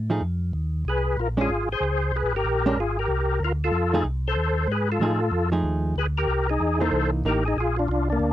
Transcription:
0.00 0.20 A2 medium
0.10 0.21 F3 medium
0.10 0.21 A3 medium
0.10 0.21 D#4 medium
0.10 0.21 G#4 medium
0.21 0.52 F2 medium
0.53 0.84 D#2 medium
0.85 1.16 C2 medium
0.85 1.17 G#4 medium
0.89 1.20 B4 medium
1.17 1.48 A#1 medium
1.17 1.28 F4 medium
1.17 1.29 A#4 medium
1.37 1.48 G#3 medium
1.37 1.48 C#4 medium
1.37 1.49 D4 medium
1.37 1.69 F4 medium
1.41 1.69 G#4 loud
1.49 1.67 G#1 medium
1.69 1.75 G#1 soft
1.69 2.12 G#4 medium
1.69 2.16 C5 loud
1.80 2.12 C#2 medium
2.12 2.23 C2 medium
2.12 2.33 G#4 medium
2.17 2.35 B4 medium
2.23 2.34 A#1 medium
2.34 2.44 G#1 medium
2.34 2.76 G4 medium
2.34 2.80 A#4 loud
2.44 2.76 A#1 medium
2.66 2.76 G#3 medium
2.66 2.77 C#4 medium
2.66 2.77 D4 medium
2.77 3.08 G#1 medium
2.77 2.97 F4 medium
2.77 2.99 G#4 medium
2.99 3.39 G4 medium
2.99 3.43 A#4 medium
3.08 3.40 C2 medium
3.40 3.72 D2 medium
3.44 3.52 F4 medium
3.44 3.52 A#4 medium
3.64 4.04 F4 medium
3.64 4.04 A4 loud
3.72 4.03 F2 medium
3.93 4.04 F3 medium
3.93 4.04 A3 medium
3.93 4.04 D#4 medium
3.93 4.05 G#4 medium
4.04 4.36 C2 medium
4.28 4.67 A4 medium
4.28 4.72 C5 medium
4.36 4.67 D#2 medium
4.67 4.99 G#2 medium
4.72 4.89 G#4 medium
4.72 4.90 B4 medium
4.92 5.50 F4 medium
4.92 5.50 A4 medium
5.00 5.31 A2 medium
5.00 5.19 F3 medium
5.00 5.19 A3 medium
5.00 5.19 D#4 medium
5.00 5.19 G#4 medium
5.31 5.63 F2 medium
5.52 5.94 F3 medium
5.52 5.94 A3 medium
5.52 5.94 D#4 medium
5.52 5.94 G#4 medium
5.63 5.95 D#2 medium
5.96 6.27 D2 medium
5.96 6.07 G#4 medium
5.96 6.06 B4 medium
6.17 6.47 G4 medium
6.17 6.50 A#4 loud
6.27 6.59 C2 medium
6.50 6.79 D#4 medium
6.50 6.82 G#4 medium
6.60 6.91 E2 medium
6.80 7.22 E3 medium
6.80 7.22 A#3 medium
6.80 7.23 D#4 medium
6.80 7.11 A4 medium
6.80 7.10 C5 loud
6.91 7.23 C2 medium
7.24 7.55 A1 medium
7.24 7.42 E3 medium
7.24 7.43 A#3 medium
7.24 7.43 D#4 medium
7.24 7.44 A#4 medium
7.28 7.45 G4 medium
7.45 7.57 D#4 medium
7.45 7.57 G#4 medium
7.56 7.87 A#1 medium
7.56 7.77 G#4 medium
7.60 7.75 F4 medium
7.77 7.89 D4 medium
7.77 7.87 F4 loud
7.88 8.19 C2 medium
7.88 8.08 D4 medium
7.88 8.09 F4 medium
8.10 8.32 A#3 medium
8.10 8.32 D4 loud
8.19 8.32 D2 medium

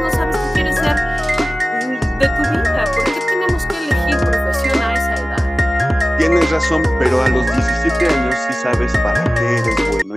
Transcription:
0.00 3.87 D#3 medium
0.00 0.52 A#3 medium
0.00 3.87 F#4 medium
0.00 0.11 C5 medium
0.00 0.51 A#6 medium
0.13 0.36 D#1 loud
0.13 0.33 A#4 medium
0.13 kick loud
0.13 closed hi-hat medium
0.34 0.46 F#1 loud
0.34 0.54 G#4 medium
0.34 cross-stick medium
0.34 open hi-hat medium
0.45 0.55 D#1 loud
0.55 0.85 D#1 loud
0.55 0.95 A#2 loud
0.55 0.95 D#3 medium
0.55 0.95 F#3 loud
0.55 7.23 G#3 medium
0.55 0.72 A#6 loud
0.55 kick loud
0.55 closed hi-hat loud
0.76 1.16 F5 medium
0.76 0.93 G#6 medium
0.76 closed hi-hat medium
0.83 1.57 D#1 loud
0.83 kick loud
0.83 closed hi-hat medium
0.90 closed hi-hat soft
0.97 1.27 A#6 medium
0.97 closed hi-hat medium
1.18 1.38 D#5 medium
1.18 closed hi-hat medium
1.23 closed hi-hat medium
1.29 1.58 C7 medium
1.29 closed hi-hat medium
1.34 closed hi-hat medium
1.39 1.79 F#5 medium
1.39 snare loud
1.39 closed hi-hat medium
1.60 2.19 A#6 medium
1.60 closed hi-hat medium
1.81 closed hi-hat medium
2.02 2.22 D#1 loud
2.02 kick loud
2.02 closed hi-hat medium
2.23 2.45 D#1 loud
2.23 2.62 F5 medium
2.23 2.39 A#6 loud
2.23 kick loud
2.23 closed hi-hat medium
2.44 2.54 A#2 loud
2.44 2.60 G#6 medium
2.44 closed hi-hat medium
2.55 2.77 D#2 loud
2.55 kick loud
2.65 2.85 D#5 medium
2.65 2.95 A#6 medium
2.65 closed hi-hat medium
2.75 3.05 C#1 loud
2.86 3.06 C#5 medium
2.86 closed hi-hat medium
2.93 3.26 C7 medium
2.93 closed hi-hat medium
3.00 closed hi-hat medium
3.07 3.46 A#4 loud
3.07 snare loud
3.07 closed hi-hat medium
3.14 closed hi-hat medium
3.21 closed hi-hat medium
3.28 3.87 A#6 medium
3.28 closed hi-hat medium
3.49 3.69 D#1 loud
3.49 kick loud
3.49 closed hi-hat medium
3.59 closed hi-hat soft
3.70 cross-stick loud
3.70 open hi-hat medium
3.91 4.21 C#2 loud
3.91 4.31 G#2 loud
3.91 4.31 C#3 loud
3.91 7.23 C#3 medium
3.91 4.31 F3 loud
3.91 7.23 F4 medium
3.91 4.07 A#6 loud
3.91 kick loud
3.91 closed hi-hat medium
4.12 4.51 D#5 medium
4.12 4.28 G#6 medium
4.12 closed hi-hat medium
4.19 5.34 C#2 loud
4.19 kick loud
4.19 closed hi-hat medium
4.26 closed hi-hat soft
4.33 4.62 A#6 medium
4.33 closed hi-hat medium
4.54 4.74 C#5 medium
4.54 closed hi-hat medium
4.59 closed hi-hat medium
4.64 4.94 C7 medium
4.64 closed hi-hat medium
4.70 closed hi-hat medium
4.75 5.14 F5 medium
4.75 snare loud
4.75 closed hi-hat medium
4.95 5.55 A#6 medium
4.95 closed hi-hat medium
5.16 closed hi-hat medium
5.38 5.58 C#2 loud
5.38 kick loud
5.38 closed hi-hat medium
5.58 5.81 C#2 loud
5.58 5.98 F5 loud
5.58 5.75 A#6 loud
5.58 kick loud
5.58 closed hi-hat loud
5.80 5.90 C#3 loud
5.80 5.96 G#6 medium
5.80 closed hi-hat medium
5.90 6.81 C#2 loud
5.90 kick loud
6.00 6.21 D#5 medium
6.00 6.30 A#6 medium
6.00 closed hi-hat medium
6.21 6.42 C#5 medium
6.21 closed hi-hat medium
6.32 6.62 C7 medium
6.42 6.82 C5 medium
6.42 snare loud
6.42 closed hi-hat medium
6.63 7.22 A#6 medium
6.63 closed hi-hat medium
6.84 7.07 C#2 loud
6.84 7.04 A#4 medium
6.84 kick loud
6.84 closed hi-hat medium
7.05 7.18 F2 loud
7.05 7.25 G#4 medium
7.05 cross-stick loud
7.05 open hi-hat medium
7.16 7.26 C#2 loud
7.26 7.57 A#1 loud
7.26 7.66 A#2 loud
7.26 7.66 C#3 loud
7.26 7.66 F3 loud
7.26 10.02 A#3 medium
7.26 10.02 G#4 medium
7.26 10.02 C#5 medium
7.26 7.42 A#6 loud
7.26 kick loud
7.26 closed hi-hat medium
7.47 7.87 F5 medium
7.47 7.64 G#6 medium
7.47 closed hi-hat medium
7.54 8.28 A#1 loud
7.54 kick loud
7.54 closed hi-hat medium
7.61 closed hi-hat soft
7.68 7.98 A#6 medium
7.68 closed hi-hat medium
7.89 8.09 D#5 medium
7.89 closed hi-hat medium
7.95 closed hi-hat medium
8.00 8.29 C7 medium
8.00 closed hi-hat medium
8.05 closed hi-hat medium
8.10 8.50 F5 medium
8.10 snare loud
8.10 closed hi-hat medium
8.32 8.91 A#6 medium
8.32 closed hi-hat medium
8.52 closed hi-hat medium
8.73 8.93 A#1 loud
8.73 kick loud
8.73 closed hi-hat medium
8.94 9.17 A#1 loud
8.94 9.34 D#5 loud
8.94 9.11 A#6 loud
8.94 kick loud
8.94 closed hi-hat loud
9.15 9.25 F3 loud
9.15 9.32 G#6 medium
9.15 closed hi-hat medium
9.26 9.69 A#2 loud
9.26 kick loud
9.36 9.56 C#5 medium
9.36 9.66 A#6 medium
9.36 closed hi-hat medium
9.57 9.77 C5 medium
9.57 closed hi-hat medium
9.64 9.98 G#1 loud
9.64 9.97 C7 medium
9.64 closed hi-hat medium
9.71 closed hi-hat medium
9.78 10.02 A#4 loud
9.78 snare loud
9.78 closed hi-hat medium
9.85 closed hi-hat medium
9.92 closed hi-hat medium

